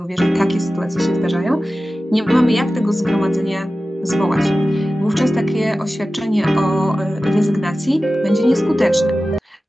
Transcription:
0.18 0.82 F3 loud
0.18 0.83 G#3 medium
0.18 0.83 C4 medium
0.18 0.83 D#4 medium
0.18 0.84 G4 loud
0.96 1.81 F3 medium
0.96 1.81 G#3 medium
0.96 1.82 C4 medium
0.96 1.82 D#4 medium
0.96 1.83 A#4 medium
2.27 2.91 F3 loud
2.27 2.91 G#3 loud
2.27 2.92 C4 medium
2.27 2.92 D#4 medium
2.27 2.93 A#4 loud
3.05 3.89 F3 medium
3.05 3.90 G#3 medium
3.05 3.90 C4 medium
3.05 3.91 D#4 medium
3.05 3.91 G4 medium
4.09 4.31 F3 medium
4.09 4.32 G#3 medium
4.09 4.32 C4 medium
4.09 4.33 D#4 medium
4.09 4.33 G4 medium
4.35 5.00 D#3 loud
4.35 5.00 G3 loud
4.35 5.00 A#3 loud
4.35 5.01 D4 loud
4.35 4.45 F4 medium
4.45 5.05 G4 loud
5.14 5.98 D#3 medium
5.14 5.99 G3 medium
5.14 5.99 A#3 medium
5.14 6.00 D4 medium
5.14 6.00 F4 medium
6.44 7.08 D#3 loud
6.44 7.09 G3 medium
6.44 7.09 A#3 medium
6.44 7.10 D4 loud
6.44 7.10 G4 loud
7.22 8.07 D#3 medium
7.22 8.07 G3 medium
7.22 8.08 A#3 medium
7.22 7.76 D4 medium
7.22 7.77 G4 medium
8.02 8.27 D4 medium
8.02 8.27 F4 medium
8.02 8.30 C5 loud
8.28 8.54 A#4 medium
8.28 8.42 C5 medium
8.43 8.57 G4 medium
8.43 8.67 A#4 medium
8.51 9.38 F2 medium
8.51 9.38 D#3 medium
8.51 9.38 F3 medium
8.51 9.38 G#3 medium
8.51 9.38 C4 medium
8.51 9.38 G4 medium
8.55 9.38 D#4 medium
8.55 9.38 G4 medium
8.55 8.82 G#4 loud
8.81 9.33 C5 loud
9.33 9.38 D#5 loud

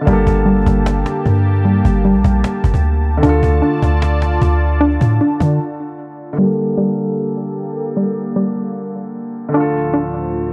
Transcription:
0.00 3.16 D3 medium
0.00 3.19 A5 loud
0.05 0.26 G1 loud
0.05 0.44 G3 medium
0.05 3.18 A#3 medium
0.05 3.20 A#3 medium
0.05 3.20 G4 medium
0.05 cajon bass loud
0.13 3.22 A4 medium
0.20 cajon slap soft
0.27 0.65 G1 loud
0.27 cajon bass loud
0.46 1.64 G3 medium
0.46 cajon slap soft
0.56 cajon slap soft
0.61 cajon slap soft
0.66 1.04 G1 loud
0.66 cajon bass loud
0.86 cajon slap loud
0.96 cajon slap soft
1.06 cajon slap medium
1.16 cajon slap soft
1.26 1.82 G2 loud
1.26 cajon bass loud
1.36 cajon slap soft
1.45 cajon slap soft
1.55 cajon slap soft
1.65 2.04 G3 medium
1.65 cajon slap soft
1.75 cajon slap soft
1.85 2.16 G1 loud
1.85 cajon bass loud
2.04 3.23 G3 medium
2.04 cajon slap soft
2.14 2.24 A#1 loud
2.14 cajon slap soft
2.19 cajon slap soft
2.24 2.43 A#1 loud
2.24 cajon bass loud
2.44 cajon slap loud
2.54 cajon slap soft
2.64 2.73 G1 loud
2.64 cajon bass loud
2.74 3.21 D2 loud
2.74 cajon bass medium
2.84 cajon slap soft
2.94 cajon slap soft
3.03 cajon slap soft
3.13 cajon slap soft
3.17 6.31 D3 medium
3.17 6.34 A3 medium
3.23 3.42 D2 loud
3.23 3.61 D4 medium
3.23 6.36 F4 medium
3.23 6.36 D5 medium
3.23 6.36 A5 loud
3.23 cajon bass loud
3.29 6.38 A4 medium
3.43 3.62 D2 loud
3.43 cajon bass loud
3.62 4.79 D4 medium
3.62 cajon slap soft
3.72 cajon slap soft
3.77 cajon slap soft
3.82 4.39 D2 loud
3.82 cajon bass loud
4.02 cajon slap loud
4.22 cajon slap medium
4.32 cajon slap soft
4.41 4.98 D2 loud
4.41 cajon bass loud
4.61 cajon slap soft
4.71 cajon slap soft
4.81 5.20 D4 loud
4.81 cajon slap soft
4.91 cajon slap soft
5.01 5.20 A2 loud
5.01 cajon bass medium
5.20 6.39 D4 medium
5.20 cajon slap soft
5.30 cajon slap soft
5.40 5.59 D3 loud
5.40 cajon bass loud
6.33 9.47 D3 medium
6.33 9.50 A#3 medium
6.38 6.76 G3 medium
6.38 9.51 A#3 medium
6.38 9.51 G4 medium
6.38 9.52 G4 medium
6.38 9.51 A4 medium
6.38 cajon slap soft
6.45 9.54 A4 medium
6.45 cajon slap soft
6.52 cajon slap soft
6.77 7.95 G3 medium
7.97 8.35 G3 medium
8.36 9.55 G3 medium
9.49 10.53 D3 medium
9.49 10.53 A3 medium
9.54 10.53 D2 medium
9.54 10.53 A2 medium
9.54 10.53 F3 medium
9.54 9.92 D4 medium
9.54 10.53 F4 medium
9.60 10.53 A4 medium
9.94 10.53 D4 medium

